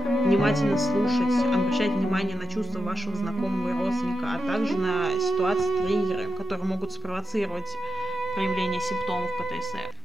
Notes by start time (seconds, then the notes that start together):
0.05 B3 C#4
0.38 D3 C#4
0.72 B3 D4
1.04 B3
1.38 C#4
1.71 D4
2.04 F#3 F#4
2.71 G#3
3.04 G#3
3.37 B3
4.38 C#4
4.72 F#4
7.28 B4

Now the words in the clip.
Внимательно слушать, обращать внимание на чувства вашего знакомого и родственника, а также на ситуации триггеры, которые могут спровоцировать проявление симптомов ПТСР.